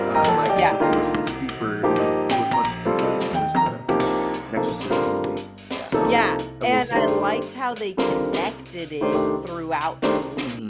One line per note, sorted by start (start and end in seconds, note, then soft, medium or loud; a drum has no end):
0.00 0.22 G2 medium
0.00 0.21 G3 medium
0.00 0.22 C4 medium
0.00 0.22 F4 medium
0.00 0.13 A#4 medium
0.00 0.10 D#5 medium
0.14 0.25 A#4 medium
0.14 0.25 D#5 medium
0.14 0.25 G5 medium
0.14 0.25 A#5 medium
0.23 0.34 F2 medium
0.23 hi-hat pedal medium
0.23 ride medium
0.28 0.47 A4 medium
0.28 0.47 A5 medium
0.34 0.44 D#2 medium
0.45 0.56 C2 medium
0.45 ride soft
0.49 0.79 G4 medium
0.49 0.79 D5 medium
0.49 0.79 D#5 medium
0.49 0.80 G5 medium
0.56 0.69 D#2 medium
0.56 ride medium
0.69 0.79 C2 medium
0.80 0.90 A#1 medium
0.80 1.25 D3 medium
0.80 1.24 D#3 medium
0.80 1.24 A#3 medium
0.80 1.25 F4 medium
0.80 1.25 A#4 medium
0.80 1.25 D#5 medium
0.80 1.25 G5 medium
0.80 1.25 A#5 medium
0.91 1.25 C2 medium
0.91 ride soft
1.15 kick medium
1.26 1.59 C2 medium
1.26 hi-hat pedal soft
1.26 ride medium
1.49 ride medium
1.61 1.94 A#1 medium
1.83 2.27 F3 medium
1.83 2.27 A#3 medium
1.83 2.27 D#4 medium
1.83 2.28 G4 medium
1.95 2.28 G1 medium
1.95 2.29 D#5 medium
1.95 ride soft
2.29 2.62 A1 medium
2.29 2.51 G5 medium
2.29 snare soft
2.29 hi-hat pedal medium
2.29 ride medium
2.51 2.64 A#5 medium
2.51 kick medium
2.51 ride soft
2.63 2.96 A#1 medium
2.63 ride medium
2.85 3.29 G3 medium
2.85 3.29 C4 medium
2.85 3.30 F4 medium
2.85 3.30 A4 medium
2.97 3.17 C2 medium
2.97 ride medium
3.02 3.32 D#5 medium
3.19 muted upright bass stroke soft
3.19 snare soft
3.31 3.65 D#2 medium
3.31 3.54 G5 medium
3.31 hi-hat pedal soft
3.31 high tom soft
3.54 3.63 A#5 loud
3.54 high tom medium
3.66 3.86 A#2 medium
3.66 floor tom medium
3.87 4.32 C3 medium
3.87 4.33 F3 medium
3.87 4.32 A#3 medium
3.87 4.33 D#4 medium
3.87 4.33 G4 medium
3.87 muted upright bass stroke soft
3.87 floor tom medium
4.00 4.64 C2 medium
4.00 kick medium
4.00 crash medium
4.34 closed hi-hat soft
4.56 4.67 C3 soft
4.56 4.67 F3 medium
4.56 4.68 A#3 soft
4.56 4.68 D#4 soft
4.56 4.68 A4 medium
4.67 4.99 A#1 medium
4.67 open hi-hat soft
4.79 snare soft
4.90 5.34 D3 medium
4.90 5.34 G3 medium
4.90 5.34 C4 medium
4.90 5.35 F4 medium
4.90 5.35 A#4 medium
4.90 snare soft
5.01 5.88 G1 medium
5.01 open hi-hat soft
5.24 kick soft
5.37 closed hi-hat soft
5.58 open hi-hat soft
5.70 snare soft
5.70 closed hi-hat soft
5.92 6.37 C3 medium
5.92 6.37 F3 medium
5.92 6.37 A#3 medium
5.92 6.37 D#4 medium
5.92 6.38 A4 medium
5.92 muted upright bass stroke soft
5.92 kick soft
5.92 open hi-hat soft
6.04 6.91 C2 medium
6.04 open hi-hat soft
6.39 closed hi-hat soft
6.61 open hi-hat soft
6.74 open hi-hat soft
6.94 7.05 C#2 medium
6.94 7.39 D#3 medium
6.94 7.39 A3 medium
6.94 7.40 D4 medium
6.94 7.40 G4 medium
6.94 7.40 C5 medium
7.06 8.05 G1 medium
7.06 open hi-hat soft
7.42 open hi-hat soft
7.76 closed hi-hat soft
7.97 8.42 D3 medium
7.97 8.42 G3 medium
7.97 8.42 C4 medium
7.97 8.42 F4 soft
7.97 8.43 A#4 medium
7.97 snare soft
8.10 9.09 C2 medium
8.10 open hi-hat soft
8.33 snare soft
8.45 closed hi-hat soft
8.65 open hi-hat soft
8.78 open hi-hat soft
9.01 9.12 D#3 medium
9.01 9.12 A3 medium
9.01 9.13 D4 medium
9.01 9.13 G4 medium
9.01 9.13 C5 medium
9.12 9.99 C2 medium
9.12 9.33 D#3 medium
9.12 9.33 A3 medium
9.12 9.33 D4 medium
9.12 9.33 G4 medium
9.12 9.33 C5 medium
9.12 open hi-hat soft
9.46 open hi-hat soft
9.81 closed hi-hat medium
10.02 10.14 D#3 medium
10.02 10.14 A3 medium
10.02 10.15 D4 medium
10.02 10.15 G4 medium
10.02 10.15 C5 medium
10.02 muted upright bass stroke soft
10.02 snare soft
10.02 open hi-hat soft
10.14 10.59 C2 medium
10.14 open hi-hat soft
10.37 snare soft
10.49 closed hi-hat soft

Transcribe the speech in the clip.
Uh, I like Yeah. that there was a deeper. It was it was much deeper than just a an exorcism movie. Yeah. So yeah, I and I liked how Yeah. they connected it throughout the movie.